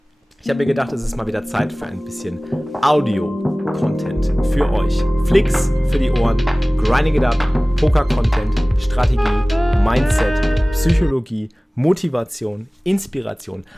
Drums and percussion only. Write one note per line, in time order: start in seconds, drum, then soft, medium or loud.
0.57 closed hi-hat soft
0.66 low bongo soft
0.80 closed hi-hat medium
0.89 clap medium
1.04 closed hi-hat soft
1.27 closed hi-hat medium
1.59 low bongo medium
1.73 closed hi-hat medium
1.82 clap medium
2.20 closed hi-hat soft
2.43 closed hi-hat soft
2.52 low bongo soft
2.66 closed hi-hat medium
2.75 clap loud
2.89 closed hi-hat soft
3.13 closed hi-hat medium
3.45 low bongo medium
3.59 closed hi-hat medium
3.68 clap loud
3.82 low bongo medium
4.06 closed hi-hat soft
4.29 closed hi-hat soft
4.38 low bongo soft
4.52 closed hi-hat medium
4.61 clap loud
4.75 closed hi-hat soft
4.99 closed hi-hat medium
5.32 low bongo medium
5.45 closed hi-hat medium
5.55 clap loud
5.93 closed hi-hat soft
6.16 closed hi-hat soft
6.25 low bongo soft
6.39 closed hi-hat soft
6.48 clap loud
6.62 closed hi-hat soft
6.85 closed hi-hat medium
7.18 low bongo medium
7.32 closed hi-hat medium
7.41 clap loud
7.55 low bongo medium
7.78 closed hi-hat soft
7.87 kick loud
8.10 closed hi-hat medium
8.10 low bongo medium
8.24 kick loud
8.24 closed hi-hat soft
8.33 clap loud
8.57 closed hi-hat medium
8.57 low bongo soft
8.71 kick medium
9.03 kick loud
9.03 closed hi-hat medium
9.26 clap loud
9.50 closed hi-hat medium
9.73 kick loud
9.96 closed hi-hat medium
9.96 low bongo medium
10.10 kick loud
10.10 closed hi-hat soft
10.19 clap loud
10.43 closed hi-hat medium
10.43 low bongo soft
10.57 kick medium
10.57 closed hi-hat soft
10.89 kick loud
10.89 closed hi-hat medium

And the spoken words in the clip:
ich habe mir gedacht, es ist mal wieder Zeit für ein bisschen Audio-Content für euch. Flicks für die Ohren, Grinding It Up, Poker-Content, Strategie, Mindset, Psychologie, Motivation, Inspiration.